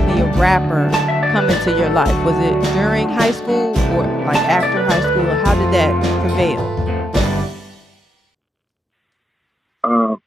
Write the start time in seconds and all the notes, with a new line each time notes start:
Already playing: D4 G4 A4 C5
0.05 D2 G3 A3 D4 G4 A4, tambourine
0.09 G4 D5
0.17 floor tom
0.33 D2 D3 F#3 A3 D4 F#4 A4, kick, closed hi-hat
0.37 F#4
0.64 D3
0.77 A3 D4 F#4
0.89 D3 F#3 A3 D4 F#4 A4, closed hi-hat
0.93 D4 F#4 A5, snare
1.06 A3 D4 F#4 E5
1.20 F#3 A3 D4 F#4 D5
1.34 B4, muted clean electric guitar stroke
1.47 A1 A3 D4 F#4 A4, snare, closed hi-hat
1.53 D5
1.67 B4
1.76 F#3 A3 D4 F#4 A4
1.81 A4
1.91 muted clean electric guitar stroke
2.05 D2 D3 F#3 A3 D4 F#4 A4, kick, closed hi-hat
2.48 A3 D4 F#4
2.60 D3 F#3 A3 D4 F#4 A4, snare, closed hi-hat
2.65 F#4
2.77 A3 D4 F#4
2.91 F#3 A3 D4 F#4
3.06 muted clean electric guitar stroke
3.19 A3 D4 F#4 A4, snare, closed hi-hat
3.47 F#3 A3 D4 F#4 A4
3.63 muted clean electric guitar stroke
3.73 C2 C3 E3 G3 A3 C4 E4 A4 C5, kick, closed hi-hat, tambourine
3.78 E4 G4
4.05 C3
4.18 A3 E4 G4
4.30 C3 E3 G3 A3 C4 E4 A4 C5, snare, closed hi-hat
4.34 E4 G4 A5
4.47 A3 E4 G4 E5, tambourine
4.59 E3 G3 A3 C4 E4 G4 A4 D5, tambourine
4.76 B4, muted clean electric guitar stroke
4.87 D2 G3 C4 E4 A4 C5, snare, closed hi-hat
4.91 D5
5.04 B4
5.17 E3 G3 A3 C4 E4 G4 A4
5.32 muted clean electric guitar stroke, tambourine
5.45 F2 C3 F3 A3 C4 F4 A4 C5, kick, closed hi-hat, tambourine
5.60 tambourine
5.73 tambourine
5.88 F3 A3 C4 F4
6.01 F2 C3 F3 A3 C4 F4 A4 C5, snare, tambourine
6.17 F3 A3 C4 F4
6.29 F3 C4 F4 A4, tambourine
6.33 A3 C4 F4
6.40 high tom, tambourine
6.46 muted clean electric guitar stroke
6.57 A3 C4 F4 A4 B4, mid tom, tambourine
6.77 mid tom
6.86 F3 A3 C4 F4, tambourine
7.01 muted clean electric guitar stroke
7.13 G1 G2 D3 E3 G3 B3 D4 E4 G4 B4 D5, kick, snare, open hi-hat, tambourine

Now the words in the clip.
be a rapper, come into your life? Was it during high school or like after high school? How did that prevail? Um,